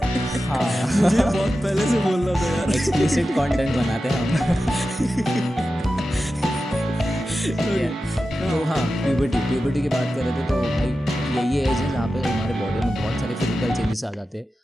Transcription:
<<
  \new Staff \with { instrumentName = "Upright piano" } { \time 4/4 \key b \minor \tempo 4 = 103 fis''4 e''4 d''4. fis''8 | a''4 fis''4 e''4. fis''8 | a''4 g''8 fis''8 b''4 a''8 cis''8 | e''4 e''4 e''4. cis''8 |
fis''4 e''4 d''4. fis''8 | a''4 g''4 fis''4. fis''8 | }
  \new Staff \with { instrumentName = "Distorted electric guitar" } { \time 4/4 \key b \minor <fis b d'>8 <fis b>8 <fis b>8 <fis b d'>8 <fis b>8 <fis b>8 <fis b d'>8 <fis b>8 | <a cis' fis'>8 <a cis'>8 <a cis'>8 <a cis' fis'>8 <a cis'>8 <a cis' fis'>8 <a cis'>8 <fis b d'>8 | <fis b d'>8 <fis b>8 <fis b>8 <fis b d'>8 <fis b>8 <fis b>8 <fis b d'>8 <e a cis'>8 | <e a cis'>8 <e a>8 <e a>8 <e a cis'>8 <e a>8 <e a cis'>8 <e a>8 <e a>8 |
<b d' fis'>8 <b d'>8 <b d'>8 <b d' fis'>8 <b d'>8 <b d'>8 <b d' fis'>8 <b d'>8 | <fis a cis'>8 <fis a>8 <fis a>8 <fis a cis'>8 <fis a>8 <fis a cis'>8 <fis a>8 <fis b d'>8 | }
  \new Staff \with { instrumentName = "Overdriven electric guitar" } { \time 4/4 \key b \minor <b, fis b d'>16 r8. <b, fis b d'>16 r4 <b, fis b d'>16 r8 <b, fis b d'>16 <b, fis b d'>16 r8 | <cis fis a cis'>16 r8. <cis fis a cis'>16 r4 <cis fis a cis'>16 r8 <cis fis a cis'>16 <cis fis a cis'>16 r8 | <b, fis b d'>16 r8. <b, fis b d'>16 r4 <b, fis b d'>16 r8 <b, fis b d'>16 <b, fis b d'>16 r8 | <e a cis' e'>16 r8. <e a cis' e'>16 r4 <e a cis' e'>16 r8 <e a cis' e'>16 <e a cis' e'>16 r8 |
<b, fis b d'>16 r8. <b, fis b d'>16 r4 <b, fis b d'>16 r8 <b, fis b d'>16 <b, fis b d'>16 r8 | <cis fis a cis'>16 r8. <cis fis a cis'>16 r4 <cis fis a cis'>16 r8 <cis fis a cis'>16 <cis fis a cis'>16 r8 | }
  \new Staff \with { instrumentName = "Fingered electric bass" } { \clef bass \time 4/4 \key b \minor b,,8 b,,8 b,8 e,8 fis,16 d,4. cis,16 | fis,,8 fis,,4~ fis,,16 fis,,16 r16 e,,16 cis,16 r16 a,,8 b,,8~ | b,,8 b,,8 b,8 e,8 fis,16 d,4~ d,16 a,,8~ | a,,8 a,,4~ a,,16 a,,16 r16 fis,,16 e,16 r16 ais,,4 |
b,,8 b,,8 b,8 e,8 fis,16 d,4. g,,16 | fis,,8 fis,,4~ fis,,16 fis,,16 r16 e,,16 cis,16 r16 ais,,8 b,,8 | }
  \new DrumStaff \with { instrumentName = "Drums" } \drummode { \time 4/4 <cymc bd>4 <hho sn>4 <hho bd>8 <bd sn>8 <hho sn>4 | <hho bd>16 sn8. <hho sn>4 <hho bd>8 sn8 <hho sn>8. bd16 | <hho bd>4 <hho sn>4 <hho bd>8 <bd sn>8 <hho sn>4 | <hho bd>4 <hho sn>4 <hho bd>8 sn8 <hho sn>8. bd16 |
<hho bd>4 <hho sn>4 <hho bd>8 bd8 <hho sn>4 | <hho bd>4 <hho sn>4 <hho bd>4 <hho sn>8. bd16 | }
>>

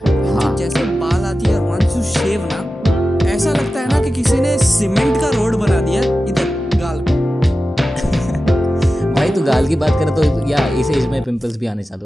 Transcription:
<<
  \new Staff \with { instrumentName = "Clean electric guitar" } { \time 4/4 \key f \major \tempo 4 = 86 g'4 f'4. r4. | f'8. g'8. a'8 c''4 a'4 | g'4 f'4. r4. | f'8. g'8. a'8 c''4 a'4 | }
  \new Staff \with { instrumentName = "Reed electric piano" } { \time 4/4 \key f \major <bes d' f' g'>1 | <a c' g' e''>1 | <bes d' f' g'>1 | <a c' g' e''>1 | }
  \new Staff \with { instrumentName = "Nylon-string guitar" } { \time 4/4 \key f \major <c f bes d'>2 <c f bes d'>4 <c f bes d'>4 | <f a g'>2 <f a e' g'>4 <f a e' g'>4 | <c f bes d'>2 <c f bes d'>4 <c f bes d'>4 | <f a g'>2 <f a e' g'>4 <f a e' g'>4 | }
  \new Staff \with { instrumentName = "Fingered electric bass" } { \clef bass \time 4/4 \key f \major c,4. c,8 g,,8 e,,4 g,,8 | f,,8. a,,8 r16 f,,8 g,,8 a,,8 c,8 bes,,8 | c,4. c,8 c8 f,8 c,16 r16 bes,,16 d,16 | f,,8. a,,8 r16 f,,8 g,,8 a,,8 c,8 bes,,8 | }
  \new DrumStaff \with { instrumentName = "Drums" } \drummode { \time 4/4 <hh bd>8 hh8 <hh sn>8 <hh bd>8 <hh bd>8 <hh bd>8 <hh sn>8 <hh sn>8 | <hh bd>8 <hh bd>8 <hh sn>8 <hh bd>8 <hh bd>8 <hh bd>8 <hh sn>8 <hh sn>8 | <hh bd>8 hh8 <hh sn>8 <hh bd>8 <hh bd>8 <hh bd>8 <hh sn>8 <hh sn>8 | <hh bd>8 <hh bd>8 <hh sn>8 <hh bd>8 <hh bd>8 <hh bd>8 <hh sn>8 <hh sn>8 | }
>>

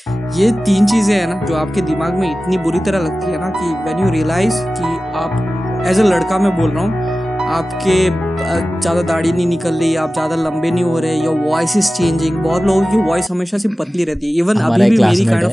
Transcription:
\new Staff \with { instrumentName = "Grand piano" } { \time 2/4 \key b \major \tempo 4 = 92 << { r4 r16 b''8 r16 | r4 r16 ais''8 r16 | r4 r16 b''8 r16 | r4 r16 b''8 r16 |
r4 r16 ais''8 r16 | r4 r16 b''8 r16 | r8. e''16 r8. e''16 | r4 r16 b''8 r16 |
r4 r16 b''8 r16 | r4 r16 ais''8 r16 | } \\ { b,,16 dis'16 fis'16 dis''16 fis''8 fis''16 dis''16 | cis,16 e'16 fis'16 e''16 fis''8 fis''16 e''16 | dis,16 dis'16 fis'16 dis''16 fis''8 fis''16 dis''16 | b,,16 dis'16 fis'16 dis''16 fis''8 fis''16 dis''16 |
b,,16 e'16 fis'16 e''16 fis''8 fis''16 e''16 | b,,16 dis'16 fis'16 dis''16 fis''8 fis''16 dis''16 | e,16 e'16 gis'8 fis,16 e'16 gis'8 | b,16 dis'16 fis'16 dis''16 fis''8 fis''16 dis''16 |
b,16 dis'16 fis'16 dis''16 fis''8 fis''16 dis''16 | cis,16 e'16 fis'16 e''16 fis''8 fis''16 e''16 | } >> }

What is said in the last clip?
ये तीन चीज़ें हैं ना जो आपके दिमाग में इतनी बुरी तरह लगती है ना कि व्हेन यू रियलाइज़ कि आप एज अ लड़का मैं बोल रहा हूँ आपके ज़्यादा दाढ़ी नहीं निकल रही आप ज़्यादा लंबे नहीं हो रहे योर वॉइस इज़ चेंजिंग बहुत लोगों की वॉइस हमेशा से पतली रहती है। इवन अभी भी मेरी काइंड ऑफ़